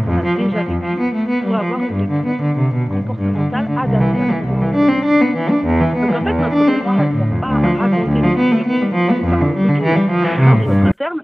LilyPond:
\new Staff \with { instrumentName = "Cello" } { \clef bass \time 3/4 \key c \major \tempo 4 = 100 f,16 f16 g16 f16 f,16 f16 b16 a16 b16 g16 f16 b16 | g,16 d16 b16 d16 c16 b,16 g,16 a,16 g,16 d16 a16 d16 | c,16 e16 b16 e16 c,16 e16 d'16 c'16 d'16 b16 e16 d'16 | e,16 e16 b16 e16 e,16 e16 d'16 c'16 g16 d16 a,16 f,16 |
d,16 f16 g16 f16 d,16 f16 b16 a16 b16 g16 f16 b16 | f,16 d16 g16 d16 e16 g16 f16 e16 c16 a,16 g,16 f,16 | }